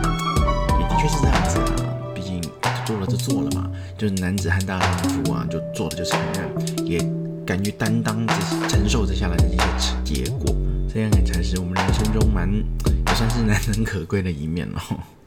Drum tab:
HH |x-----x-----x-------x-----x-x-x-|x-----------x---x---x-----x-x---|x-----------x---x---x-----xxxx--|x-----------x---x---x-----x-x---|
CP |------------------------x-------|----------------x---------------|------------------------x-------|----------------x---------------|
SD |------------r---------------r---|--------------------------------|--------------------------------|--------------------------------|
BD |------o-----o---------o---------|--------------------------------|--------------------------------|--------------------------------|

HH |x-----------x---x---x-----x-o---|x-----------x---x---x-----x-x---|x-----------x---x---x-----xxxx--|x-----------x---x---x-----x-x---|
CP |------------------------x-----x-|----------------x---------------|------------------------x-------|----------------x---------------|
SD |--------------------------------|--------------------------------|--------------------------------|--------------------------------|
BD |--------------------------------|o-----------o-------------------|------------o-------------o-----|o-----------o-------------------|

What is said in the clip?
也的确是这样子啊。毕竟做了就做了嘛，就是男子汉大丈夫啊，就做了就承认，也敢于担当这承受这下来的这些结果，这样才是我们人生中蛮也算是难能可贵的一面哦。